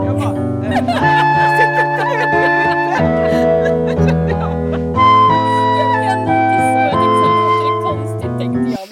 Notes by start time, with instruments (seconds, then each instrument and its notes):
Already playing: steel-string acoustic guitar G2 B3 D4 G4
0.01 steel-string acoustic guitar A2
0.35 steel-string acoustic guitar B2
0.68 steel-string acoustic guitar C3
1.00 steel-string acoustic guitar D3 D4 F4, flute A5
1.34 steel-string acoustic guitar D4 F4
2.01 flute A5
2.06 flute B5
2.15 flute A5
2.32 steel-string acoustic guitar F4
2.65 steel-string acoustic guitar F4
2.97 steel-string acoustic guitar E2 A3 B3 E4, flute E5
3.31 steel-string acoustic guitar A3 B3 E4
3.96 steel-string acoustic guitar E2 G#3 B3 G#4
4.30 steel-string acoustic guitar G#3 B3 G#4
4.94 steel-string acoustic guitar A2 A3 C4 E4, flute C6
5.28 steel-string acoustic guitar A3 C4 E4, flute B5
5.94 flute A5
6.27 steel-string acoustic guitar E4, flute G5
6.58 steel-string acoustic guitar C4
6.91 steel-string acoustic guitar A2 A3 C4 F4, flute C6
7.24 steel-string acoustic guitar A3 F4
7.90 steel-string acoustic guitar A2
8.22 steel-string acoustic guitar B2
8.54 steel-string acoustic guitar C3